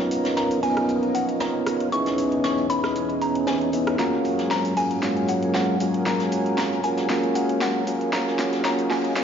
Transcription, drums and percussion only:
0.11 open hi-hat, shaker
0.25 snare, closed hi-hat
0.37 snare, closed hi-hat, shaker
0.51 open hi-hat
0.63 open hi-hat
0.77 cross-stick, closed hi-hat
0.89 closed hi-hat, shaker
1.03 closed hi-hat
1.15 open hi-hat, shaker
1.29 closed hi-hat
1.40 snare, closed hi-hat, shaker
1.66 cross-stick, open hi-hat, shaker
1.80 closed hi-hat
1.92 closed hi-hat, shaker
2.06 snare, open hi-hat
2.18 open hi-hat, shaker
2.32 closed hi-hat
2.44 snare, closed hi-hat, shaker
2.58 closed hi-hat
2.70 open hi-hat, shaker
2.84 cross-stick, snare, closed hi-hat
2.96 closed hi-hat, shaker
3.10 closed hi-hat
3.22 open hi-hat, shaker
3.35 closed hi-hat
3.47 snare, closed hi-hat, shaker
3.61 closed hi-hat
3.73 open hi-hat, shaker
3.87 cross-stick, closed hi-hat
3.99 snare, closed hi-hat, shaker
4.13 snare
4.24 open hi-hat, shaker
4.39 snare, closed hi-hat
4.51 snare, closed hi-hat, shaker
4.65 open hi-hat
4.77 open hi-hat
4.91 closed hi-hat
5.03 snare, closed hi-hat, shaker
5.17 closed hi-hat
5.28 open hi-hat, shaker
5.42 closed hi-hat
5.54 snare, closed hi-hat, shaker
5.80 open hi-hat, shaker
5.94 closed hi-hat
6.06 snare, closed hi-hat, shaker
6.20 snare, open hi-hat
6.31 open hi-hat, shaker
6.46 closed hi-hat
6.57 snare, closed hi-hat, shaker
6.72 closed hi-hat
6.84 open hi-hat, shaker
6.97 snare, closed hi-hat
7.09 snare, closed hi-hat, shaker
7.23 closed hi-hat
7.35 open hi-hat, shaker
7.49 closed hi-hat
7.61 snare, closed hi-hat, shaker
7.87 open hi-hat, shaker
8.01 closed hi-hat
8.13 snare, closed hi-hat, shaker
8.28 snare
8.39 snare, open hi-hat, shaker
8.52 snare, closed hi-hat
8.65 snare, closed hi-hat, shaker
8.79 open hi-hat
8.91 snare, open hi-hat
9.04 closed hi-hat
9.16 snare, closed hi-hat, shaker

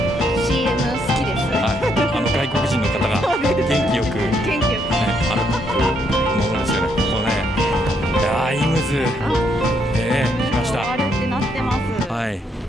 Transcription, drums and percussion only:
0.07 snare, shekere
0.20 snare, low agogo, shekere
0.36 high conga, shekere
0.50 kick, low conga, shekere
0.65 snare, low agogo, shekere
0.78 snare, low conga, shekere
0.95 shekere
1.09 kick, snare, low agogo, shekere
1.25 shekere
1.38 high conga, shekere
1.54 snare, low agogo, shekere
1.67 kick, shekere
1.83 shekere
1.97 snare, high conga, low conga, low agogo, shekere
2.26 kick, high conga, shekere
2.42 shekere
2.56 snare, low agogo, shekere
2.71 high conga, shekere
2.84 kick, low conga, shekere
3.01 snare, low agogo, shekere
3.15 snare, low conga, shekere
3.31 shekere
3.44 kick, snare, low agogo, shekere
3.61 shekere
3.74 high conga, shekere
3.89 snare, low agogo, shekere
4.02 kick, shekere
4.19 shekere
4.32 snare, high conga, low agogo, shekere
4.62 kick, high conga, shekere
4.77 snare, shekere
4.90 snare, low agogo, shekere
5.07 high conga, shekere
5.20 kick, low conga, shekere
5.35 snare, low agogo, shekere
5.49 snare, low conga, shekere
5.68 shekere
5.79 kick, snare, low agogo, shekere
5.99 shekere
6.09 high tom, high conga, shekere
6.26 low agogo, shekere
6.38 kick, snare, shekere
6.58 shekere
6.69 snare, high conga, low conga, low agogo, shekere
6.89 shekere
6.98 kick, snare, high conga, shekere
7.14 kick, shekere
7.27 snare, low agogo, shekere
7.44 kick
7.57 kick, snare, low conga, shekere
7.73 floor tom, low agogo, shekere
7.87 floor tom, low conga, shekere
8.02 floor tom, shekere
8.16 kick, snare, low agogo, shekere
8.33 high conga
8.61 snare, low agogo
8.75 kick, low conga, shekere
9.05 snare, low conga, low agogo, shekere
9.35 kick, shekere
9.64 snare, high conga, low conga, low agogo, shekere
9.94 kick, shekere
10.10 snare, low agogo
10.22 snare, low conga, shekere
10.40 high conga
10.53 kick, snare, low agogo, shekere
10.83 shekere
10.99 snare, low agogo
11.11 kick, low conga, shekere
11.40 snare, low conga, low agogo, shekere
11.71 kick, shekere
11.99 snare, high conga, low conga, low agogo, shekere

